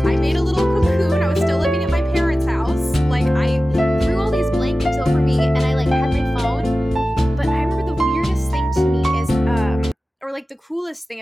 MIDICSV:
0, 0, Header, 1, 5, 480
1, 0, Start_track
1, 0, Tempo, 529101
1, 755, Time_signature, 4, 2, 24, 8
1, 8997, End_track
2, 0, Start_track
2, 0, Title_t, "Grand piano"
2, 0, Program_c, 0, 0
2, 0, Note_on_c, 0, 67, 62
2, 0, Note_on_c, 0, 72, 66
2, 0, Note_on_c, 0, 76, 66
2, 0, Note_on_c, 0, 79, 81
2, 255, Note_off_c, 0, 79, 0
2, 256, Note_off_c, 0, 72, 0
2, 256, Note_off_c, 0, 76, 0
2, 259, Note_off_c, 0, 67, 0
2, 520, Note_on_c, 0, 71, 76
2, 750, Note_off_c, 0, 71, 0
2, 779, Note_on_c, 0, 72, 78
2, 1000, Note_off_c, 0, 72, 0
2, 1015, Note_on_c, 0, 74, 84
2, 1238, Note_off_c, 0, 74, 0
2, 1278, Note_on_c, 0, 76, 78
2, 1490, Note_off_c, 0, 76, 0
2, 1493, Note_on_c, 0, 73, 89
2, 1717, Note_off_c, 0, 73, 0
2, 1750, Note_on_c, 0, 74, 72
2, 2657, Note_off_c, 0, 74, 0
2, 2953, Note_on_c, 0, 72, 69
2, 3382, Note_off_c, 0, 72, 0
2, 3431, Note_on_c, 0, 76, 95
2, 3861, Note_off_c, 0, 76, 0
2, 3925, Note_on_c, 0, 74, 84
2, 4349, Note_off_c, 0, 74, 0
2, 4402, Note_on_c, 0, 77, 96
2, 4613, Note_off_c, 0, 77, 0
2, 4884, Note_on_c, 0, 76, 78
2, 5309, Note_off_c, 0, 76, 0
2, 5365, Note_on_c, 0, 79, 93
2, 5789, Note_off_c, 0, 79, 0
2, 5836, Note_on_c, 0, 77, 77
2, 6265, Note_off_c, 0, 77, 0
2, 6309, Note_on_c, 0, 81, 87
2, 6527, Note_off_c, 0, 81, 0
2, 6781, Note_on_c, 0, 81, 74
2, 7216, Note_off_c, 0, 81, 0
2, 7257, Note_on_c, 0, 84, 105
2, 7694, Note_off_c, 0, 84, 0
2, 7738, Note_on_c, 0, 82, 82
2, 8174, Note_off_c, 0, 82, 0
2, 8208, Note_on_c, 0, 85, 99
2, 8349, Note_off_c, 0, 85, 0
2, 8997, End_track
3, 0, Start_track
3, 0, Title_t, "Nylon-string guitar"
3, 0, Program_c, 1, 24
3, 0, Note_on_c, 1, 48, 66
3, 31, Note_on_c, 1, 57, 61
3, 35, Note_on_c, 1, 64, 57
3, 41, Note_on_c, 1, 67, 73
3, 475, Note_off_c, 1, 57, 0
3, 477, Note_off_c, 1, 64, 0
3, 480, Note_off_c, 1, 67, 0
3, 511, Note_on_c, 1, 57, 56
3, 515, Note_on_c, 1, 64, 61
3, 517, Note_on_c, 1, 67, 68
3, 732, Note_off_c, 1, 48, 0
3, 747, Note_on_c, 1, 53, 56
3, 1195, Note_off_c, 1, 57, 0
3, 1196, Note_off_c, 1, 64, 0
3, 1198, Note_off_c, 1, 67, 0
3, 1227, Note_on_c, 1, 57, 54
3, 1234, Note_on_c, 1, 64, 55
3, 1235, Note_on_c, 1, 67, 64
3, 1687, Note_off_c, 1, 53, 0
3, 1700, Note_on_c, 1, 48, 62
3, 1913, Note_off_c, 1, 57, 0
3, 1916, Note_off_c, 1, 64, 0
3, 1916, Note_off_c, 1, 67, 0
3, 1940, Note_on_c, 1, 57, 57
3, 1946, Note_on_c, 1, 64, 66
3, 1950, Note_on_c, 1, 67, 67
3, 2389, Note_off_c, 1, 57, 0
3, 2393, Note_off_c, 1, 67, 0
3, 2394, Note_off_c, 1, 64, 0
3, 2421, Note_on_c, 1, 57, 59
3, 2425, Note_on_c, 1, 60, 61
3, 2425, Note_on_c, 1, 65, 67
3, 2644, Note_off_c, 1, 48, 0
3, 2666, Note_on_c, 1, 50, 63
3, 2893, Note_off_c, 1, 57, 0
3, 2896, Note_off_c, 1, 60, 0
3, 2903, Note_off_c, 1, 65, 0
3, 2903, Note_on_c, 1, 57, 62
3, 2907, Note_on_c, 1, 60, 63
3, 2914, Note_on_c, 1, 65, 65
3, 3352, Note_off_c, 1, 57, 0
3, 3353, Note_off_c, 1, 60, 0
3, 3357, Note_off_c, 1, 65, 0
3, 3390, Note_on_c, 1, 57, 67
3, 3396, Note_on_c, 1, 60, 53
3, 3400, Note_on_c, 1, 65, 67
3, 3608, Note_off_c, 1, 50, 0
3, 3635, Note_on_c, 1, 45, 55
3, 4075, Note_off_c, 1, 57, 0
3, 4078, Note_off_c, 1, 60, 0
3, 4080, Note_off_c, 1, 65, 0
3, 4100, Note_on_c, 1, 57, 58
3, 4104, Note_on_c, 1, 60, 62
3, 4110, Note_on_c, 1, 65, 67
3, 4550, Note_off_c, 1, 57, 0
3, 4552, Note_off_c, 1, 60, 0
3, 4555, Note_off_c, 1, 65, 0
3, 4572, Note_off_c, 1, 45, 0
3, 4585, Note_on_c, 1, 50, 61
3, 4590, Note_on_c, 1, 57, 56
3, 4592, Note_on_c, 1, 60, 59
3, 4594, Note_on_c, 1, 65, 67
3, 5274, Note_off_c, 1, 60, 0
3, 5275, Note_off_c, 1, 57, 0
3, 5277, Note_off_c, 1, 65, 0
3, 5312, Note_on_c, 1, 57, 57
3, 5314, Note_on_c, 1, 60, 61
3, 5317, Note_on_c, 1, 65, 68
3, 5528, Note_off_c, 1, 50, 0
3, 5543, Note_on_c, 1, 45, 62
3, 5997, Note_off_c, 1, 57, 0
3, 5997, Note_off_c, 1, 60, 0
3, 5999, Note_off_c, 1, 65, 0
3, 6017, Note_on_c, 1, 57, 63
3, 6023, Note_on_c, 1, 60, 61
3, 6027, Note_on_c, 1, 65, 62
3, 6350, Note_off_c, 1, 57, 0
3, 6353, Note_off_c, 1, 60, 0
3, 6355, Note_off_c, 1, 65, 0
3, 6486, Note_off_c, 1, 45, 0
3, 6501, Note_on_c, 1, 48, 60
3, 6501, Note_on_c, 1, 57, 58
3, 6506, Note_on_c, 1, 62, 58
3, 6508, Note_on_c, 1, 64, 64
3, 6650, Note_off_c, 1, 57, 0
3, 6651, Note_off_c, 1, 62, 0
3, 6654, Note_off_c, 1, 64, 0
3, 6746, Note_on_c, 1, 57, 56
3, 6747, Note_on_c, 1, 62, 70
3, 6753, Note_on_c, 1, 64, 66
3, 7193, Note_off_c, 1, 57, 0
3, 7193, Note_off_c, 1, 62, 0
3, 7197, Note_off_c, 1, 64, 0
3, 7231, Note_on_c, 1, 57, 60
3, 7234, Note_on_c, 1, 62, 60
3, 7236, Note_on_c, 1, 64, 60
3, 7445, Note_off_c, 1, 48, 0
3, 7463, Note_on_c, 1, 55, 64
3, 7916, Note_off_c, 1, 57, 0
3, 7916, Note_off_c, 1, 62, 0
3, 7917, Note_off_c, 1, 64, 0
3, 7926, Note_off_c, 1, 55, 0
3, 7945, Note_on_c, 1, 58, 71
3, 7949, Note_on_c, 1, 61, 64
3, 7952, Note_on_c, 1, 66, 69
3, 8392, Note_off_c, 1, 58, 0
3, 8394, Note_off_c, 1, 61, 0
3, 8395, Note_off_c, 1, 66, 0
3, 8423, Note_on_c, 1, 50, 63
3, 8424, Note_on_c, 1, 57, 66
3, 8428, Note_on_c, 1, 60, 60
3, 8432, Note_on_c, 1, 65, 63
3, 8997, Note_off_c, 1, 50, 0
3, 8997, Note_off_c, 1, 57, 0
3, 8997, Note_off_c, 1, 60, 0
3, 8997, Note_off_c, 1, 65, 0
3, 8997, End_track
4, 0, Start_track
4, 0, Title_t, "Fingered electric bass"
4, 0, Program_c, 2, 33
4, 0, Note_on_c, 2, 36, 102
4, 716, Note_off_c, 2, 36, 0
4, 745, Note_on_c, 2, 41, 81
4, 1674, Note_off_c, 2, 41, 0
4, 1711, Note_on_c, 2, 36, 104
4, 2637, Note_off_c, 2, 36, 0
4, 2664, Note_on_c, 2, 38, 98
4, 3594, Note_off_c, 2, 38, 0
4, 3630, Note_on_c, 2, 33, 100
4, 4558, Note_off_c, 2, 33, 0
4, 4589, Note_on_c, 2, 38, 87
4, 5517, Note_off_c, 2, 38, 0
4, 5548, Note_on_c, 2, 33, 94
4, 6476, Note_off_c, 2, 33, 0
4, 6510, Note_on_c, 2, 36, 80
4, 7437, Note_off_c, 2, 36, 0
4, 7468, Note_on_c, 2, 36, 97
4, 7918, Note_off_c, 2, 36, 0
4, 7953, Note_on_c, 2, 39, 85
4, 8401, Note_off_c, 2, 39, 0
4, 8431, Note_on_c, 2, 38, 96
4, 8997, Note_off_c, 2, 38, 0
4, 8997, End_track
5, 0, Start_track
5, 0, Title_t, "Drums"
5, 39, Note_on_c, 9, 42, 45
5, 129, Note_off_c, 9, 42, 0
5, 281, Note_on_c, 9, 42, 47
5, 372, Note_off_c, 9, 42, 0
5, 513, Note_on_c, 9, 36, 24
5, 518, Note_on_c, 9, 37, 55
5, 518, Note_on_c, 9, 42, 47
5, 603, Note_off_c, 9, 36, 0
5, 609, Note_off_c, 9, 37, 0
5, 609, Note_off_c, 9, 42, 0
5, 751, Note_on_c, 9, 36, 69
5, 754, Note_on_c, 9, 42, 64
5, 842, Note_off_c, 9, 36, 0
5, 845, Note_off_c, 9, 42, 0
5, 991, Note_on_c, 9, 42, 46
5, 1081, Note_off_c, 9, 42, 0
5, 1227, Note_on_c, 9, 37, 56
5, 1227, Note_on_c, 9, 42, 45
5, 1318, Note_off_c, 9, 37, 0
5, 1318, Note_off_c, 9, 42, 0
5, 1470, Note_on_c, 9, 36, 23
5, 1475, Note_on_c, 9, 42, 42
5, 1561, Note_off_c, 9, 36, 0
5, 1566, Note_off_c, 9, 42, 0
5, 1712, Note_on_c, 9, 36, 58
5, 1719, Note_on_c, 9, 42, 53
5, 1802, Note_off_c, 9, 36, 0
5, 1809, Note_off_c, 9, 42, 0
5, 1952, Note_on_c, 9, 37, 60
5, 1952, Note_on_c, 9, 42, 46
5, 2043, Note_off_c, 9, 37, 0
5, 2043, Note_off_c, 9, 42, 0
5, 2188, Note_on_c, 9, 42, 45
5, 2279, Note_off_c, 9, 42, 0
5, 2429, Note_on_c, 9, 36, 23
5, 2432, Note_on_c, 9, 42, 42
5, 2520, Note_off_c, 9, 36, 0
5, 2522, Note_off_c, 9, 42, 0
5, 2667, Note_on_c, 9, 37, 59
5, 2667, Note_on_c, 9, 42, 59
5, 2668, Note_on_c, 9, 36, 63
5, 2758, Note_off_c, 9, 37, 0
5, 2758, Note_off_c, 9, 42, 0
5, 2759, Note_off_c, 9, 36, 0
5, 2910, Note_on_c, 9, 42, 47
5, 3001, Note_off_c, 9, 42, 0
5, 3149, Note_on_c, 9, 42, 45
5, 3239, Note_off_c, 9, 42, 0
5, 3392, Note_on_c, 9, 36, 25
5, 3395, Note_on_c, 9, 42, 43
5, 3483, Note_off_c, 9, 36, 0
5, 3486, Note_off_c, 9, 42, 0
5, 3634, Note_on_c, 9, 36, 54
5, 3636, Note_on_c, 9, 37, 53
5, 3636, Note_on_c, 9, 42, 59
5, 3725, Note_off_c, 9, 36, 0
5, 3727, Note_off_c, 9, 37, 0
5, 3727, Note_off_c, 9, 42, 0
5, 3870, Note_on_c, 9, 42, 42
5, 3961, Note_off_c, 9, 42, 0
5, 4113, Note_on_c, 9, 42, 44
5, 4203, Note_off_c, 9, 42, 0
5, 4352, Note_on_c, 9, 36, 22
5, 4354, Note_on_c, 9, 37, 52
5, 4354, Note_on_c, 9, 42, 47
5, 4443, Note_off_c, 9, 36, 0
5, 4445, Note_off_c, 9, 37, 0
5, 4445, Note_off_c, 9, 42, 0
5, 4586, Note_on_c, 9, 42, 65
5, 4592, Note_on_c, 9, 36, 60
5, 4676, Note_off_c, 9, 42, 0
5, 4682, Note_off_c, 9, 36, 0
5, 4830, Note_on_c, 9, 42, 54
5, 4921, Note_off_c, 9, 42, 0
5, 5073, Note_on_c, 9, 37, 56
5, 5073, Note_on_c, 9, 42, 44
5, 5163, Note_off_c, 9, 37, 0
5, 5163, Note_off_c, 9, 42, 0
5, 5311, Note_on_c, 9, 36, 25
5, 5312, Note_on_c, 9, 42, 44
5, 5402, Note_off_c, 9, 36, 0
5, 5403, Note_off_c, 9, 42, 0
5, 5551, Note_on_c, 9, 42, 48
5, 5552, Note_on_c, 9, 36, 52
5, 5642, Note_off_c, 9, 36, 0
5, 5642, Note_off_c, 9, 42, 0
5, 5790, Note_on_c, 9, 37, 61
5, 5790, Note_on_c, 9, 42, 42
5, 5881, Note_off_c, 9, 37, 0
5, 5881, Note_off_c, 9, 42, 0
5, 6030, Note_on_c, 9, 42, 46
5, 6120, Note_off_c, 9, 42, 0
5, 6268, Note_on_c, 9, 42, 39
5, 6271, Note_on_c, 9, 36, 25
5, 6359, Note_off_c, 9, 42, 0
5, 6362, Note_off_c, 9, 36, 0
5, 6509, Note_on_c, 9, 37, 68
5, 6509, Note_on_c, 9, 42, 58
5, 6512, Note_on_c, 9, 36, 68
5, 6600, Note_off_c, 9, 37, 0
5, 6600, Note_off_c, 9, 42, 0
5, 6603, Note_off_c, 9, 36, 0
5, 6744, Note_on_c, 9, 42, 46
5, 6835, Note_off_c, 9, 42, 0
5, 6991, Note_on_c, 9, 42, 41
5, 7082, Note_off_c, 9, 42, 0
5, 7233, Note_on_c, 9, 36, 23
5, 7235, Note_on_c, 9, 42, 39
5, 7324, Note_off_c, 9, 36, 0
5, 7326, Note_off_c, 9, 42, 0
5, 7471, Note_on_c, 9, 37, 57
5, 7471, Note_on_c, 9, 42, 47
5, 7472, Note_on_c, 9, 36, 57
5, 7562, Note_off_c, 9, 37, 0
5, 7562, Note_off_c, 9, 42, 0
5, 7563, Note_off_c, 9, 36, 0
5, 7708, Note_on_c, 9, 42, 48
5, 7799, Note_off_c, 9, 42, 0
5, 7951, Note_on_c, 9, 42, 45
5, 8042, Note_off_c, 9, 42, 0
5, 8193, Note_on_c, 9, 36, 22
5, 8196, Note_on_c, 9, 37, 56
5, 8196, Note_on_c, 9, 42, 45
5, 8284, Note_off_c, 9, 36, 0
5, 8287, Note_off_c, 9, 37, 0
5, 8287, Note_off_c, 9, 42, 0
5, 8434, Note_on_c, 9, 36, 70
5, 8435, Note_on_c, 9, 42, 65
5, 8524, Note_off_c, 9, 36, 0
5, 8526, Note_off_c, 9, 42, 0
5, 8678, Note_on_c, 9, 42, 49
5, 8769, Note_off_c, 9, 42, 0
5, 8917, Note_on_c, 9, 37, 58
5, 8917, Note_on_c, 9, 42, 45
5, 8997, Note_off_c, 9, 37, 0
5, 8997, Note_off_c, 9, 42, 0
5, 8997, End_track
0, 0, End_of_file